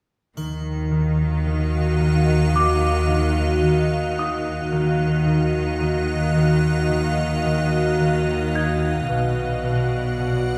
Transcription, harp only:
0.37 D#3
0.91 D#3
1.46 D#3
2.00 D#3
2.54 D#3
3.09 D#3
3.63 D#3
4.18 D#4
4.72 D#3
5.27 D#3
5.82 D#3
6.36 D#3
6.90 D#3
7.45 D#3
8.00 D#3
8.55 D#4
9.09 B2
9.64 B2
10.19 B2

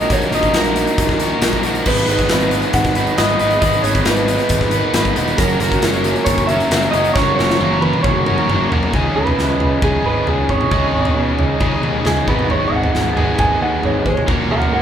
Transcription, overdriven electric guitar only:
Already playing: F#3 D#4 A#4
0.10 A#3 D#4 F#4 A#4
0.32 D#4 F#4 A#4
0.53 A#3 D#4 F#4 A#4
1.20 D#4 F#4 A#4
1.42 A#3 D#4 F#4 A#4
1.65 D#4 F#4 A#4
1.87 G#3 B3 D#4 B4
2.09 B3 D#4 B4
2.31 G#3 B3 D#4 B4
2.96 B3 D#4 B4
3.18 G#3 B3 D#4 B4
3.40 B3 D#4 B4
3.61 G#3 B3 D#4 B4
3.83 B3 D#4 B4
4.06 G#3 B3 D#4 B4
4.72 B3 D#4 B4
4.94 G#3 B3 D#4 B4
5.16 B3 D#4 B4
5.39 F#3 A#3 C#4 F#4 A#4
5.61 C#4 F#4 A#4
5.84 F#3 A#3 C#4 F#4 A#4
6.50 C#4 F#4 A#4
6.72 A#3 C#4 F#4 A#4
6.94 C#4 F#4 A#4
7.17 F#3 A#3 C#4 F#4 A#4
7.39 C#4 F#4 A#4
7.61 F#3 A#3 C#4 F#4 A#4
8.26 C#4 F#4 A#4
8.50 A#3 C#4 F#4 A#4
8.71 C#4 F#4 A#4
8.93 C#3 G#3 C#4 D#4 G#4
9.82 C#3 G#3 C#4 D#4 G#4
10.71 C#3 G#3 C#4 D#4 G#4
11.60 C#3 G#3 C#4 D#4 G#4
12.28 G#2 D#3 G#3 B3 D#4 G#4
13.17 G#2 D#3 G#3 B3 D#4 G#4
14.27 A#3 C#4 F#4 A#4

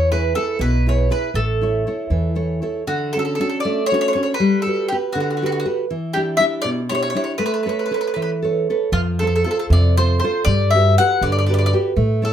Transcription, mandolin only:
0.12 B4
0.35 A4
0.61 B4
0.89 C#5
1.12 B4
1.35 A4
2.87 F#4
3.13 A4
3.19 A4
3.25 A4
3.35 A4
3.41 A4
3.49 A4
3.60 D5
3.86 C#5
3.94 C#5
4.01 C#5
4.08 C#5
4.13 C#5
4.23 C#5
4.34 B4
4.62 A4
4.88 G4
5.13 F#4
5.20 F#4
5.31 F#4
5.37 F#4
5.46 F#4
5.52 F#4
5.60 F#4
6.13 G4
6.37 E5
6.62 D5
6.89 C#5
6.95 C#5
7.03 C#5
7.10 C#5
7.17 C#5
7.24 C#5
7.38 B4
7.46 B4
7.54 B4
7.63 B4
7.69 B4
7.79 B4
7.86 B4
7.94 B4
8.01 B4
8.07 B4
8.14 B4
8.22 B4
8.93 F4
9.19 A4
9.27 A4
9.36 A4
9.44 A4
9.51 A4
9.59 A4
9.73 D5
9.97 C5
10.20 C5
10.45 D5
10.71 E5
10.98 F#5
11.23 D5
11.32 D5
11.39 D5
11.46 D5
11.54 D5
11.59 D5
11.66 D5
12.25 A4

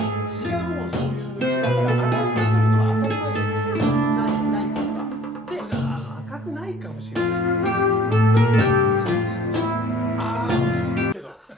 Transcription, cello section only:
Already playing: A2
0.09 G#2
0.44 F2
1.39 C3
1.64 B2
2.35 A2
3.07 G#2
3.79 D2
7.14 F2
8.09 A2
8.33 A#2
8.57 G2
9.06 F2
9.54 E2
10.50 F2

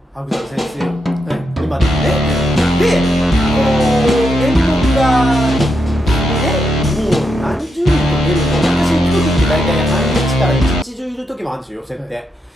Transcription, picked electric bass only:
1.81 D1
2.58 F1
3.32 D1
4.08 C2
4.56 F1
4.84 C2
5.60 D1
6.08 D1
6.84 D1
7.12 D1
7.87 D1
8.63 F1
9.38 D1
10.13 C2
10.62 F1

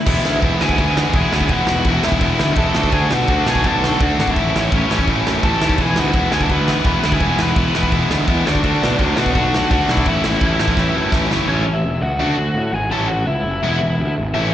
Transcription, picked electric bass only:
0.07 E1
0.25 D2
0.43 E1
0.61 D2
0.79 D2
1.14 E1
1.33 D2
1.49 E1
1.69 E1
1.85 E1
2.05 E1
2.21 E1
2.40 D2
2.57 E1
2.77 D2
2.93 D2
3.12 B2
3.29 D2
3.47 B2
3.65 B1
4.01 D2
4.19 G#1
4.37 A1
4.55 A1
4.72 A1
4.91 A1
5.07 A1
5.27 F#2
5.44 A1
5.63 D#2
5.79 E1
5.99 D2
6.14 E1
6.33 D2
6.50 D2
6.85 E1
7.05 D2
7.21 E1
7.40 E1
7.56 E1
7.76 E1
7.92 E1
8.10 D2
8.28 E2
8.47 D2
8.65 D2
8.83 B2
9.00 D2
9.18 B2
9.35 B1
9.71 D2
9.89 B1
10.06 A1
10.24 A1
10.42 A1
10.60 A1
10.77 A1
10.95 F#2
11.13 A1
11.31 F#1
11.49 A1
11.66 A1
11.84 E1
12.02 C#2
12.20 D2
12.38 D2
12.54 A2
12.73 G#1
12.90 A1
13.27 C#2
13.44 F#1
13.62 E1
13.81 E1
13.99 D2
14.18 G#1
14.36 A1

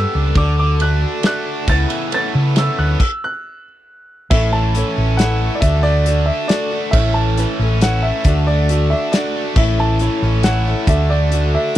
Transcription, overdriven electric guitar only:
Already playing: G3 B3 D4
0.15 D4
0.36 D3
0.57 D3
0.80 A3
1.02 D4
1.24 A3
1.46 D4
1.67 C#3
1.88 E3
2.11 A3
2.33 B3
2.56 A3
2.78 B3
4.31 A2
4.53 E3
4.75 E3
4.97 C#4
5.19 E4
5.41 A3
5.63 D3
5.84 A3
6.05 D3
6.28 D4
6.50 F#4
6.72 A3
6.95 A2
7.16 E3
7.39 E3
7.60 C#4
7.82 E4
8.05 A3
8.27 D3
8.50 A3
8.71 D3
8.93 D4
9.15 F#4
9.36 A3
9.58 A2
9.79 E3
10.00 E3
10.23 C#4
10.45 E4
10.66 A3
10.88 D3
11.11 A3
11.33 D3
11.54 D4

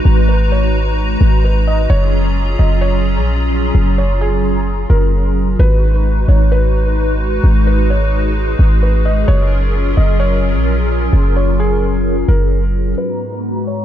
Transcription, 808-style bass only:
0.05 G#1
1.21 G#1
1.90 F#1
2.59 F#1
3.17 A#1
3.75 F#1
4.90 F#1
5.59 G#1
6.28 G#1
7.44 G#1
8.59 G#1
9.28 F#1
9.97 F#1
10.55 A#1
11.13 F#1
12.28 F#1

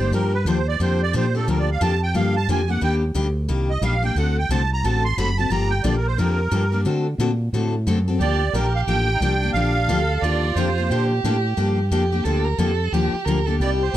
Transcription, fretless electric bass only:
Already playing: G1
0.11 G2
0.45 D#2
0.80 F2
1.14 A#2
1.48 D2
1.81 F2
2.15 G2
2.48 F2
2.82 D#2
3.15 D2
3.49 C2
3.81 A#1
4.15 D2
4.49 C2
4.84 A1
5.17 F#1
5.50 G1
5.84 A#1
6.18 F2
6.51 G2
6.85 D3
7.18 A#2
7.53 A2
7.87 F#2
8.20 D2
8.53 A#1
8.87 A1
9.21 C2
9.54 A#1
9.88 D2
10.22 D#2
10.55 F2
10.90 A#2
11.24 A2
11.57 G2
11.91 F2
12.25 D2
12.58 F2
12.92 D#2
13.13 muted fretless electric bass stroke
13.26 D2
13.60 C2
13.93 A#1

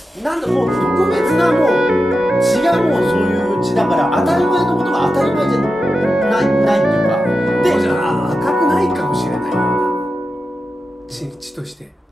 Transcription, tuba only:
0.45 B1
0.88 F#2
1.30 B1
1.88 F#2
2.30 B1
2.71 B1
3.12 F#2
3.56 B1
4.14 F#2
4.57 B1
4.99 F#1
5.40 C#2
5.82 F#1
6.39 C#2
6.83 A1
7.24 B1
7.66 F#2
8.09 B1
8.69 F#2
9.11 B1
9.53 B1

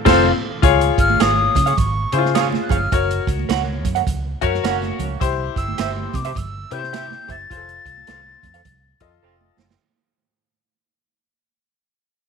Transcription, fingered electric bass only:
0.06 F1
0.63 C#2
0.98 G#1
1.21 G#1
1.56 C#3
1.78 G#1
2.13 C#3
2.71 G1
2.92 F#1
3.27 C#2
3.49 C#2
3.85 F#2
4.07 C#2
4.42 F#2
4.64 F#1
4.99 C#2
5.21 C2
5.57 G1
5.79 G1
6.14 C3
6.36 G1
6.72 C3
7.29 F#1
7.51 F1
7.85 C2
8.08 C2
8.43 F2
8.65 C2
9.01 F2
9.22 F1
9.58 F#1

